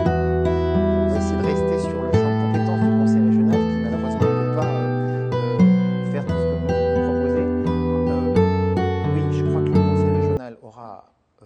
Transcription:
0.05 E2 F#4
0.45 E4
0.74 G3
1.15 G4
1.43 E2 B4
1.83 E4
2.13 A2 A4
2.54 G4
2.81 A3
3.50 E2 A4
3.92 E4
4.20 B2 B3 D#4 A4
4.62 G4
5.32 B4
5.59 F#3 C5
6.27 E2 B4
6.69 G4
6.96 B3
7.36 D4
7.64 E2 B4
8.06 G4
8.34 F#2 A4
8.77 F#4
9.04 D3
9.45 A3
9.72 F#2 A4
10.14 D4

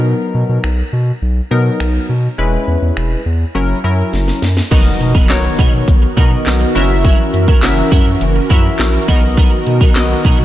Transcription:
Already playing: B2 F#3 B3 D#4 A#4
0.35 B2
0.49 B2
0.64 B1, finger snap
0.93 B2
1.22 B1
1.51 B2 F#3 B3 D#4 A#4
1.80 B1, finger snap
2.09 B2
2.38 E1 G#3 C#4 E4 B4
2.68 E2
2.82 E2
2.97 E1, finger snap
3.26 E2
3.55 F#1 F#3 C#4 E4 A#4
3.84 F#2 F#3 C#4 E4 A#4
4.13 F#1, snare
4.28 snare
4.42 F#2, snare
4.57 snare
4.71 B1 D#3 F#3 B3 D#4 F#4 A#4 D#5, kick, closed hi-hat, crash, impact
4.86 muted clean electric guitar stroke
5.00 B2, muted clean electric guitar stroke, closed hi-hat
5.15 F#3 B3 D#4 A#4, kick
5.29 B1 B3 D#4 F#4 A#4 C#5, snare, clap, closed hi-hat
5.44 muted clean electric guitar stroke
5.59 B2 F#3 B3 D#4 A#4, kick, closed hi-hat
5.73 B2, muted clean electric guitar stroke
5.88 B1, muted clean electric guitar stroke, kick, closed hi-hat
6.02 muted clean electric guitar stroke
6.17 B2 F#3 B3 D#4 F#4 A#4 D#5, kick, closed hi-hat
6.32 muted clean electric guitar stroke
6.46 B1, muted clean electric guitar stroke, snare, clap, closed hi-hat
6.61 muted clean electric guitar stroke
6.75 F#1 E3 F#3 C#4 E4 F#4 A#4 E5, closed hi-hat
6.90 muted clean electric guitar stroke
7.04 F#3 C#4 E4 A#4, kick, closed hi-hat
7.19 muted clean electric guitar stroke
7.33 F#2, muted clean electric guitar stroke, closed hi-hat
7.48 F#3 C#4 E4 A#4, kick
7.63 F#1 C#4 E4 F#4 A#4 E5, snare, clap, closed hi-hat
7.77 muted clean electric guitar stroke
7.92 F#2 F#3 C#4 E4 A#4, kick, closed hi-hat
8.06 F#2, muted clean electric guitar stroke
8.21 F#1, muted clean electric guitar stroke, closed hi-hat
8.35 muted clean electric guitar stroke
8.50 F#2 F#3 C#4 E4 F#4 A#4 E5, kick, closed hi-hat
8.65 muted clean electric guitar stroke
8.79 A#1, snare, clap, closed hi-hat
8.94 muted clean electric guitar stroke
9.08 B1 D#3 F#3 B3 D#4 F#4 A#4 D#5, kick, closed hi-hat
9.23 muted clean electric guitar stroke
9.37 F#3 B3 D#4 A#4, kick, closed hi-hat
9.52 muted clean electric guitar stroke
9.67 B2, muted clean electric guitar stroke, closed hi-hat
9.81 F#3 B3 D#4 A#4, kick
9.95 B1 B3 D#4 F#4 A#4 D#5, snare, clap, closed hi-hat
10.10 muted clean electric guitar stroke
10.24 B2 F#3 B3 D#4 A#4, kick, closed hi-hat
10.39 B2, muted clean electric guitar stroke

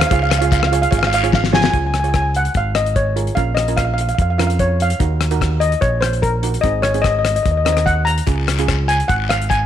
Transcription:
0.01 cross-stick, closed hi-hat
0.07 G#4 F5, long guiro
0.11 C#2 F4 C#5 F5, kick, closed hi-hat
0.23 F5
0.29 F5, cross-stick, closed hi-hat, short guiro
0.39 F4 G#4 C#5 F5, closed hi-hat
0.44 F5
0.51 F5, kick, closed hi-hat, short guiro
0.60 F5, cross-stick
0.67 F5
0.72 F4 G#4 C#5 F5, closed hi-hat
0.82 F5, closed hi-hat
0.91 G#1 F4 G#4 C#5 F5, kick, closed hi-hat, long guiro
0.98 F5
1.03 cross-stick
1.07 F5
1.13 F5, closed hi-hat
1.23 F4 G#4 C#5, closed hi-hat
1.32 F5, kick, snare, short guiro
1.44 snare
1.52 F4 G#4 C#5 G#5, snare
1.62 G#5, snare
1.70 C#2 F4 G#4 C#5 G#5, kick, closed hi-hat
1.78 G#5
1.87 G#5
1.94 G#5, cross-stick, closed hi-hat
2.00 F4 G#5
2.04 G#4 C#5, closed hi-hat
2.08 G#5
2.14 G#5, kick, cross-stick, closed hi-hat
2.22 G#5
2.34 F#5, closed hi-hat
2.45 closed hi-hat
2.54 G#1 F5, kick, closed hi-hat
2.75 D#5, cross-stick, closed hi-hat
2.86 closed hi-hat
2.96 C#5, kick, closed hi-hat
3.16 F4 G#4 A#4, closed hi-hat
3.27 closed hi-hat
3.35 A#1 C#4 F4 A#4 F5, kick, closed hi-hat
3.55 D#5, cross-stick, closed hi-hat
3.68 C#4 F4 A#4, closed hi-hat
3.77 F5, kick, cross-stick, closed hi-hat
3.85 F5
3.94 F5
3.98 F5, closed hi-hat
4.09 F5, closed hi-hat
4.15 F2 F5, kick, closed hi-hat
4.22 F5
4.30 F5
4.38 C#4 F4 A#4 F5, cross-stick, closed hi-hat
4.47 F5, closed hi-hat
4.59 C#5, kick, closed hi-hat
4.80 F5, closed hi-hat
4.90 closed hi-hat
5.00 D#2 D#4 F#4 A#4, kick, closed hi-hat
5.21 cross-stick, closed hi-hat
5.31 D#4 F#4 A#4, closed hi-hat
5.41 kick, cross-stick, closed hi-hat
5.60 D#5, closed hi-hat
5.72 closed hi-hat
5.81 A#1 C#5, kick, closed hi-hat
6.01 C5, cross-stick, closed hi-hat
6.13 closed hi-hat
6.22 A#4, kick, closed hi-hat
6.43 D#4 F#4 A#4, closed hi-hat
6.54 closed hi-hat
6.61 G#1 C4 D#4 G#4 D#5, kick, closed hi-hat
6.82 C#5, cross-stick, closed hi-hat
6.94 C4 D#4 G#4, closed hi-hat
7.02 D#5, kick, cross-stick, closed hi-hat
7.10 D#5
7.19 D#5
7.25 D#5, cross-stick, closed hi-hat
7.36 D#5, closed hi-hat
7.43 D#2 D#5, kick, closed hi-hat
7.51 D#5
7.57 D#5
7.65 C4 D#4 A#4 D#5, cross-stick, closed hi-hat
7.72 D#5
7.77 cross-stick, closed hi-hat
7.86 F#5, kick, closed hi-hat
8.05 A#5, closed hi-hat
8.18 closed hi-hat
8.27 C#2 C#4 F4 G#4, kick, closed hi-hat, long guiro
8.48 cross-stick, closed hi-hat
8.58 C#4 F4 G#4, closed hi-hat
8.68 kick, cross-stick, closed hi-hat, short guiro
8.88 G#5, closed hi-hat, short guiro
9.00 closed hi-hat
9.08 G#1 F#5, kick, closed hi-hat, long guiro
9.29 F5, cross-stick, closed hi-hat, short guiro
9.41 closed hi-hat
9.49 G#5, kick, closed hi-hat, short guiro

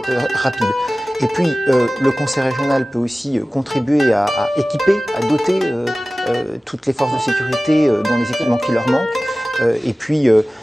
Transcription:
0.04 G4
0.11 G4
0.20 G4
0.29 G4
0.35 G4
0.44 G4
0.53 G4
0.61 B4
0.88 A4
0.98 A4
1.07 A4
1.15 A4
1.22 A4
1.29 A4
1.36 A4
1.44 G4
1.73 C5
1.80 C5
1.88 C5
1.96 C5
2.04 C5
2.11 C5
2.17 C5
2.27 C5
2.33 C5
2.42 C5
2.51 C5
2.58 C5
2.63 C5
2.70 C5
3.70 A4
4.00 G4
4.27 D5
4.79 C5
5.08 A4
5.16 A4
5.22 A4
5.30 A4
5.38 A4
5.44 A4
5.49 A4
5.61 G4
5.87 F#4
5.95 F#4
6.06 F#4
6.11 F#4
6.18 F#4
6.27 F#4
6.34 F#4
6.99 A4
7.28 G4
7.52 D5
8.05 C5
8.33 D5
8.62 C5
8.88 A#4
9.15 C5
9.22 C5
9.28 C5
9.36 C5
9.45 C5
9.53 C5

